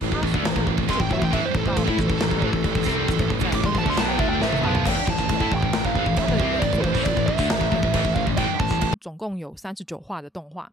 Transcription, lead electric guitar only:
0.90 C6
1.00 G5
1.13 E5
1.22 G5
1.33 E5
1.46 C5
1.57 A4
1.67 C5
1.78 A4
1.90 E4
2.01 A4
3.55 D6
3.66 C6
3.78 A5
3.90 C6
3.97 A5
4.08 G5
4.20 E5
4.29 G5
4.41 E5
4.64 F5 A5
4.89 G5
5.10 A5
5.54 G5
5.86 F5
6.19 E5
6.59 D5
6.81 C5
7.04 D5
7.26 E5
8.15 F5
8.38 G5
8.59 A5

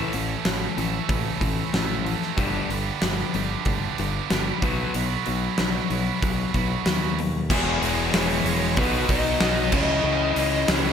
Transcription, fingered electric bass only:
0.14 A1
0.45 A1
0.78 A1
1.09 A1
1.41 A1
1.74 A1
2.38 G1
2.69 G1
3.02 G1
3.34 G1
3.65 G1
3.99 G1
4.31 G1
4.62 B1
4.95 B1
5.28 B1
5.60 B1
5.90 B1
6.23 B1
6.54 B1
6.86 D#2
7.50 E1
7.82 E1
8.14 E1
8.44 E1
8.78 B1
9.09 B1
9.41 B1
9.73 C#2
10.03 C#2
10.36 C#2
10.68 C#2

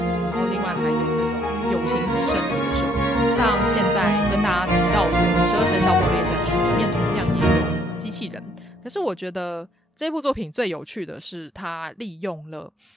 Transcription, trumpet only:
Already playing: G#4
0.32 G#4
0.76 F#4
1.64 F#4
2.07 F4
2.50 F4
2.93 F4
3.36 G#4
4.24 F#4
4.68 F4
5.12 F4
5.57 F#4
6.02 G#4
6.47 G#4
6.93 G#4
7.41 A#4

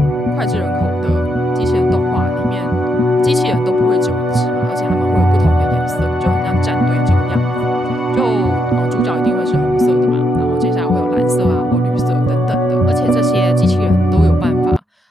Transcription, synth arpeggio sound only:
0.26 B2
0.53 F#2
0.81 F#2
1.08 E2
1.35 B2
1.63 E2
1.90 F#2
2.17 F#2
2.44 B2
2.72 F#2
2.99 B2
3.26 B2
3.53 B2
3.81 B2
4.08 F#2
4.35 B2
4.62 B2
4.90 F#2
5.17 F#2
5.44 E2
5.72 B2
5.99 E2
6.26 F#2
6.53 F#2
6.81 B2
7.08 F#2
7.35 B2
7.62 B2
7.90 B2
8.17 B2
8.44 F#2
8.72 B2
8.99 B2
9.26 B2
9.53 D2
9.81 B2
10.08 B2
10.35 E2
10.62 B2
10.90 F#2
11.17 B2
11.44 F#2
11.72 B2
11.99 B2
12.26 B2
12.54 B2
12.81 F#2
13.08 B2
13.35 B2
13.63 F#2
13.90 F#2
14.17 E2
14.44 B2
14.72 E2

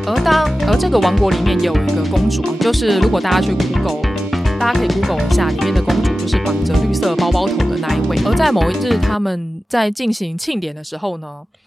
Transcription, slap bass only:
0.17 A#1
0.46 C2
0.62 A#1
0.73 C2
1.03 G2
1.31 A#1
1.46 G2
1.75 G2
2.04 F2
2.16 C2
3.02 C2
3.31 C2
3.59 C3
3.76 C2
4.04 G2
4.33 F2
4.46 G2
4.75 A#1
5.02 C2
5.18 A#1
5.32 C2
5.61 G2
5.89 A#1
6.05 G2
6.33 G2
6.61 F2
6.75 C2
7.60 C2
7.90 C2
8.19 C3
8.33 C2
8.61 G2
8.90 F2
9.03 G2

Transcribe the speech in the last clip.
而当而这个王国里面也有一个公主啊，就是如果大家去 Google，大家可以 Google 一下，里面的公主就是绑着绿色包包头的那一位。而在某一日，他们在进行庆典的时候呢，